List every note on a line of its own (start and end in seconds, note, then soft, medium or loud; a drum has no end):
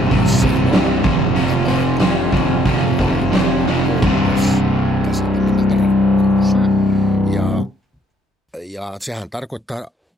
0.00 0.10 C3 medium
0.10 0.40 A1 medium
0.10 0.40 C2 medium
0.10 0.41 G2 medium
0.10 0.41 C3 medium
0.10 kick medium
0.10 open hi-hat medium
0.41 1.00 C1 medium
0.41 0.70 C2 medium
0.41 0.71 G2 medium
0.41 0.72 C3 medium
0.41 kick medium
0.41 open hi-hat soft
0.72 1.01 C2 medium
0.72 1.02 G2 medium
0.72 1.02 C3 medium
0.72 snare medium
0.72 open hi-hat medium
1.03 2.28 F1 medium
1.03 1.33 F2 medium
1.03 1.34 C3 medium
1.03 1.35 F3 medium
1.03 kick medium
1.03 open hi-hat soft
1.34 1.66 F2 medium
1.34 1.67 C3 medium
1.34 1.67 F3 medium
1.34 open hi-hat medium
1.67 1.98 F2 medium
1.67 1.98 C3 medium
1.67 1.99 F3 medium
1.67 open hi-hat soft
1.99 2.31 F2 medium
1.99 2.32 C3 medium
1.99 2.32 F3 medium
1.99 snare loud
1.99 open hi-hat medium
2.32 2.63 F1 medium
2.32 2.64 F2 medium
2.32 2.65 C3 medium
2.32 2.65 F3 medium
2.32 kick medium
2.32 open hi-hat soft
2.65 2.97 F2 medium
2.65 2.96 F2 medium
2.65 2.98 C3 medium
2.65 2.99 F3 medium
2.65 kick medium
2.65 open hi-hat medium
2.99 3.63 F1 medium
2.99 3.30 F2 medium
2.99 3.31 C3 medium
2.99 3.32 F3 medium
2.99 kick medium
2.99 open hi-hat soft
3.32 3.66 F2 medium
3.32 3.67 C3 medium
3.32 3.67 F3 medium
3.32 snare medium
3.32 open hi-hat medium
3.67 4.00 F1 medium
3.67 4.00 F2 medium
3.67 4.01 C3 medium
3.67 4.01 F3 medium
3.67 open hi-hat soft
4.01 7.53 C1 medium
4.01 7.56 C2 medium
4.01 7.58 G2 medium
4.01 7.60 C3 medium
4.01 kick loud
4.01 crash medium